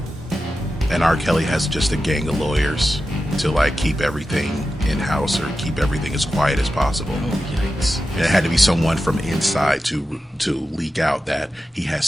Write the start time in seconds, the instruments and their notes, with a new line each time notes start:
0.06 muted overdriven electric guitar stroke, muted fingered electric bass stroke, open hi-hat
0.30 fingered electric bass F2, overdriven electric guitar F3 C4 F4, snare, open hi-hat
0.57 fingered electric bass G1, overdriven electric guitar G2 D3, open hi-hat
0.81 fingered electric bass G1, overdriven electric guitar G2 D3 G3, kick, open hi-hat
1.07 open hi-hat
1.31 fingered electric bass A#1, overdriven electric guitar A#2 F3 A#3, snare, open hi-hat
1.55 fingered electric bass G1, overdriven electric guitar G2 D3, open hi-hat
1.79 fingered electric bass G1, overdriven electric guitar G2 D3 G3, kick, open hi-hat
2.05 fingered electric bass G1, overdriven electric guitar G2 D3, open hi-hat
2.30 fingered electric bass G1, overdriven electric guitar G2 D3, snare, open hi-hat
2.56 fingered electric bass A#1, overdriven electric guitar A#2 F3 A#3, kick, open hi-hat
2.81 fingered electric bass G1, overdriven electric guitar G2 D3, kick, open hi-hat
3.07 fingered electric bass G1, overdriven electric guitar G2 D3 G3, open hi-hat
3.31 fingered electric bass G1, overdriven electric guitar G2 D3, snare, open hi-hat
3.57 fingered electric bass C2, overdriven electric guitar C3 G3 C4, kick, open hi-hat
3.81 fingered electric bass G1, overdriven electric guitar G2 D3, kick, open hi-hat
4.06 muted overdriven electric guitar stroke, muted fingered electric bass stroke, open hi-hat
4.31 fingered electric bass F2, overdriven electric guitar F3 C4 F4, snare, open hi-hat
4.57 fingered electric bass G1, overdriven electric guitar G2 D3, open hi-hat
4.81 fingered electric bass G1, overdriven electric guitar G2 D3 G3, kick, open hi-hat
5.09 open hi-hat
5.32 fingered electric bass A#1, overdriven electric guitar A#2 F3 A#3, snare, open hi-hat
5.56 fingered electric bass G1, overdriven electric guitar G2 D3, open hi-hat
5.81 fingered electric bass G1, overdriven electric guitar G2 D3 G3, kick, open hi-hat
6.07 fingered electric bass G1, overdriven electric guitar G2 D3, snare, open hi-hat
6.31 fingered electric bass G1, overdriven electric guitar G2 D3, snare, open hi-hat
6.57 fingered electric bass A#1, overdriven electric guitar A#2 F3 A#3, kick, open hi-hat
6.81 fingered electric bass G1, overdriven electric guitar G2 D3, kick, open hi-hat
7.06 fingered electric bass G1, overdriven electric guitar G2 D3 G3, open hi-hat
7.31 fingered electric bass G1, overdriven electric guitar G2 D3, snare, open hi-hat
7.55 fingered electric bass C2, overdriven electric guitar C3 G3 C4, kick, open hi-hat
7.79 fingered electric bass F1, overdriven electric guitar F2 C3 F3, kick, open hi-hat
8.05 fingered electric bass G1, overdriven electric guitar G2 D3 G3, snare, open hi-hat
8.32 fingered electric bass A#1, overdriven electric guitar A#2 F3 A#3, snare, open hi-hat
8.56 fingered electric bass G1, overdriven electric guitar G2 D3 G3, kick, open hi-hat
8.82 open hi-hat
9.08 open hi-hat
9.31 fingered electric bass G2, overdriven electric guitar G3 D4 G4, snare, open hi-hat
9.58 open hi-hat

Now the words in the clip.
and R. Kelly has just a gang of lawyers to like keep everything in house or keep everything as quiet as possible. Oh, yikes. And it had to be someone from inside to to leak out that he has